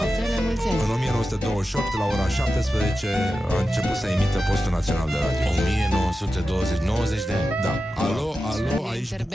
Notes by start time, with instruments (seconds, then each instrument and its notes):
0.01 upright bass F1, steel-string acoustic guitar F3 A3 C4 E4 A4, violin E5
0.24 violin D5
0.36 steel-string acoustic guitar F3 A3 C4 E4 A4, violin B4
0.58 violin A#4
0.71 steel-string acoustic guitar F3 A3 C4 E4 A4, violin A4
1.05 upright bass G1, steel-string acoustic guitar D3 F3 B3 D4 G4
1.41 steel-string acoustic guitar D3 F3 B3 D4 G4
1.76 steel-string acoustic guitar D3 F3 B3 D4 G4, violin B5
1.97 violin A5
2.08 upright bass C2, steel-string acoustic guitar C3, violin G5
2.12 steel-string acoustic guitar G3 B3 E4 G4
2.32 violin F5
2.46 steel-string acoustic guitar C3 G3 B3 E4 G4, violin E5
2.66 violin D5
2.80 steel-string acoustic guitar C3 G3 B3 E4 G4, violin E5
3.01 violin F5
3.13 upright bass D2, steel-string acoustic guitar D3 A3 C4 F#4 A4, violin F#5
3.34 violin A4
3.48 upright bass B1, steel-string acoustic guitar D3 A3 C4 F#4 A4, violin C5
3.68 violin E5
3.83 upright bass A1, steel-string acoustic guitar D3 A3 C4 F#4 A4, violin F#5
4.04 violin D#5
4.17 upright bass G1, steel-string acoustic guitar D3 F3 B3 D4 G4, violin D5
4.38 violin G5
4.53 steel-string acoustic guitar D3 F3 B3 D4 G4
4.87 steel-string acoustic guitar D3 F3 B3 D4 G4
5.08 violin F5
5.21 upright bass C2, steel-string acoustic guitar C3 E3 G3 C4 E4 A4, violin E5
5.43 violin F5
5.57 steel-string acoustic guitar C3 E3 G3 C4 E4 A4, violin G5
5.79 violin G#5
5.91 steel-string acoustic guitar C3 E3 G3 C4 E4 A4, violin A5
6.26 upright bass C2, steel-string acoustic guitar C3 E3 D4 G4
6.46 clarinet D5
6.60 steel-string acoustic guitar C3 E3 D4 G4
6.94 steel-string acoustic guitar C3 E3 D4 G4, clarinet B4
7.16 clarinet C5
7.30 upright bass A1, steel-string acoustic guitar C#3 E3 A3 C#4 G4, clarinet C#5
7.51 clarinet E5
7.64 steel-string acoustic guitar C#3 E3 A3 C#4 G4
7.99 steel-string acoustic guitar C#3 E3 A3 C#4 G4
8.34 upright bass D2, steel-string acoustic guitar D3 A3 D4 F4 A4
8.55 clarinet D5
8.70 steel-string acoustic guitar D3 A3 D4 F4 A4